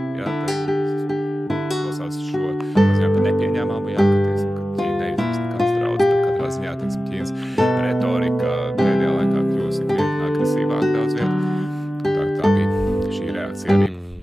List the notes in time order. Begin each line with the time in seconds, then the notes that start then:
Already playing: C3 C4 E4
0.26 D3 E4
0.48 G4
0.68 G4
1.09 G4
1.50 D3 E4
1.70 F#4
2.34 F#4
2.75 G2 A4
3.17 B3
3.57 D4
3.96 G2 G4
4.38 G3
4.78 F4
5.18 A#2 E4
5.59 F4
5.99 G4
6.39 C3
6.81 G3
7.20 C4
7.58 B2 A4
8.00 A3
8.40 B3
8.78 C3 E3 G3 C4 G4
9.19 G3
9.60 C4
9.89 G4
9.98 D3 A4
10.39 B3
10.82 F#4
11.20 D3 F#3
12.05 G4
12.44 G2 A4
12.87 B3
13.29 D4
13.68 G2 G4